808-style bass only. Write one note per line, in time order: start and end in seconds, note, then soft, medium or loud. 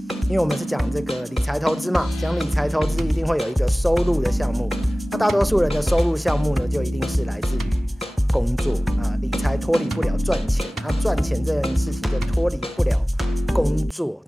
1.95 2.77 C2 loud
2.81 3.32 F1 loud
3.56 3.66 G1 medium
3.68 3.93 F1 medium
3.97 4.22 F1 medium
4.26 5.08 G1 loud
5.41 5.81 D1 loud
5.87 5.97 E1 medium
6.28 6.53 G1 medium
6.57 7.39 C2 loud
7.43 7.93 F1 loud
8.17 8.28 G1 medium
8.30 8.55 F1 medium
8.58 8.84 F1 medium
8.87 9.70 G1 loud
10.03 10.42 D1 loud
10.48 10.59 E1 medium
10.89 11.14 G1 medium
11.18 12.01 C2 loud
12.05 12.55 F1 loud
12.79 12.89 G1 medium
12.91 13.16 F1 medium
13.20 13.45 F1 medium
13.49 13.91 G1 loud